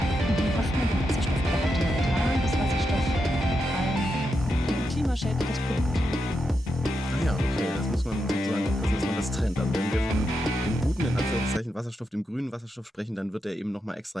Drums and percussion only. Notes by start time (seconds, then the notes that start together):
0.02 kick, crash
0.11 kick
0.20 kick
0.29 kick
0.38 kick, snare, crash
0.47 kick
0.56 kick
0.65 kick
0.74 kick, crash
0.83 kick
0.92 kick
1.00 kick
1.09 kick, snare, crash
1.18 kick
1.27 kick
1.36 kick
1.45 kick, crash
1.54 kick
1.63 kick
1.72 kick
1.81 kick, snare, crash
1.90 kick
1.99 kick
2.08 kick
2.17 kick, crash
2.26 kick
2.35 kick
2.44 kick
2.53 kick, snare, crash
2.62 kick
2.71 kick
2.80 kick
2.89 kick, crash
2.98 kick
3.07 kick
3.16 kick
3.25 kick, snare, crash
3.34 kick
3.43 kick
3.52 kick
3.61 crash
3.97 crash
4.33 kick, crash
4.51 kick, crash
4.69 snare, crash
4.87 crash
5.05 kick, crash
5.22 crash
5.41 snare, crash
5.59 crash
5.77 kick, crash
5.95 kick, crash
6.13 snare, crash
6.32 crash
6.49 kick, crash
6.67 crash
6.86 snare, crash
7.04 crash
7.22 kick, crash
7.40 kick, crash
7.58 snare, crash
7.77 crash
7.94 kick, crash
8.12 crash
8.29 snare, crash
8.48 crash
8.66 kick, crash
8.84 kick, crash
9.03 snare, crash
9.21 crash
9.39 kick, crash
9.57 crash
9.75 snare, crash
9.93 kick, crash
10.11 kick, crash
10.29 crash
10.46 snare, crash
10.64 crash
10.82 kick, crash
11.01 crash
11.19 snare, crash
11.37 crash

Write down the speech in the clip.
wie macht man den Wasserstoff überhaupt? Denn momentan ist Wasserstoff ein, ein klimaschädliches Produkt. Ah ja, okay, das muss man sozusagen aufpassen, dass man das trennt. Also wenn wir von dem guten, in Anführungszeichen, Wasserstoff, dem grünen Wasserstoff sprechen, dann wird der eben nochmal extra